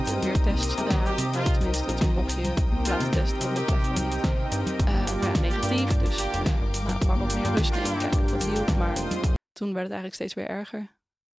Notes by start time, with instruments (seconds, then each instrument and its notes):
Already playing: string section C5 G5 A#5 D#6
0.07 analog synth bass G2, analog synth pad C4 D#4 G4 A#4 D#5, open hi-hat, shaker
0.23 closed hi-hat, low conga, shaker
0.34 analog synth bass C2, analog synth pad C4 D#4 G4 A#4 D#5, kick, closed hi-hat, shaker
0.50 high conga
0.63 open hi-hat, shaker
0.78 analog synth bass C3, closed hi-hat, high conga, shaker
0.90 kick, snare, closed hi-hat, shaker
1.06 trumpet section G4, shaker
1.18 analog synth bass C3, open hi-hat, shaker
1.33 trumpet section F4, closed hi-hat, shaker
1.46 kick, closed hi-hat, shaker
1.61 analog synth bass C2, closed hi-hat, shaker
1.74 analog synth pad C4 D#4 G4 A#4 G5, open hi-hat, shaker
1.89 analog synth bass A#1, closed hi-hat, shaker
2.01 kick, snare, closed hi-hat, shaker
2.17 analog synth bass C2
2.29 open hi-hat, shaker
2.44 closed hi-hat, low conga, shaker
2.57 analog synth bass C2, analog synth pad C4 D#4 G4 A#4 G5, kick, closed hi-hat, shaker
2.72 high conga
2.85 trumpet section F4, open hi-hat, shaker
3.00 analog synth bass C3, snare, closed hi-hat, high conga, shaker
3.13 kick, snare, closed hi-hat, shaker
3.29 shaker
3.41 analog synth bass C3, open hi-hat, shaker
3.56 trumpet section G4, closed hi-hat, shaker
3.68 analog synth bass C3, kick, closed hi-hat, shaker
3.84 closed hi-hat, shaker
3.96 analog synth bass C2, open hi-hat, low conga, shaker
4.12 closed hi-hat, shaker
4.24 analog synth bass C3, kick, snare, closed hi-hat, shaker
4.52 analog synth bass G2, analog synth pad C4 D#4 G4 A#4 D#5, open hi-hat, shaker
4.67 closed hi-hat, low conga, shaker
4.79 analog synth bass G1, analog synth pad A#3 D4 F4 G4 D5, string section A#4 F5 D6, kick, closed hi-hat, shaker
4.94 high conga
5.07 open hi-hat, shaker
5.22 analog synth bass G2, closed hi-hat, high conga, shaker
5.35 kick, snare, closed hi-hat, shaker
5.50 trumpet section G4, shaker
5.63 analog synth bass G2, open hi-hat, shaker
5.78 closed hi-hat, shaker
5.90 kick, closed hi-hat, shaker
6.06 analog synth bass G1, closed hi-hat, shaker
6.18 analog synth pad A#3 D4 F4 G4 G5, trumpet section G4, open hi-hat, shaker
6.34 analog synth bass F1, closed hi-hat, shaker
6.46 kick, snare, closed hi-hat, shaker
6.61 analog synth bass G1
6.74 open hi-hat, shaker
6.88 closed hi-hat, low conga, shaker
7.01 analog synth bass G1, analog synth pad A#3 D4 F4 G4 G5, kick, closed hi-hat, shaker
7.16 high conga
7.30 open hi-hat, shaker
7.45 analog synth bass G2, snare, closed hi-hat, high conga, shaker
7.57 kick, snare, closed hi-hat, shaker
7.72 trumpet section F4, shaker
7.85 analog synth bass G2, open hi-hat, shaker
8.00 closed hi-hat, shaker
8.12 analog synth bass G2, kick, closed hi-hat, shaker
8.28 closed hi-hat, shaker
8.40 analog synth bass G1, open hi-hat, low conga, shaker
8.56 closed hi-hat, shaker
8.68 analog synth bass G2, kick, snare, closed hi-hat, shaker
8.96 analog synth bass F1, analog synth pad G#3 C4 D#4 F4 C5, string section C5 F5 C6 D#6, open hi-hat, shaker
9.11 closed hi-hat, low conga, shaker
9.23 analog synth bass F1, analog synth pad G#3 C4 D#4 F4 C5, kick, closed hi-hat, shaker